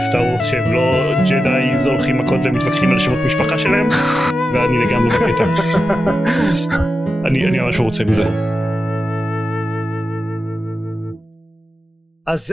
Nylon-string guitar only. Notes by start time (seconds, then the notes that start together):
Already playing: A2 C#4
0.14 E3
0.39 D3
0.65 E3
0.92 D3
1.18 F#3
1.45 B3
1.72 C#4
1.99 B3
2.26 F#3
2.54 E3
2.81 F#3
3.09 D#3
3.39 A3
3.67 B3
3.96 C#4
4.25 B3
4.55 A3
4.84 G#3
5.14 A3
5.45 E3
5.75 G#3
6.07 C#4
6.38 D4
6.72 C#4
7.06 G#3
7.40 F#3
7.75 G#3
8.08 A2
8.12 E3
8.17 C#4
8.21 E4
8.26 A4
8.30 C#5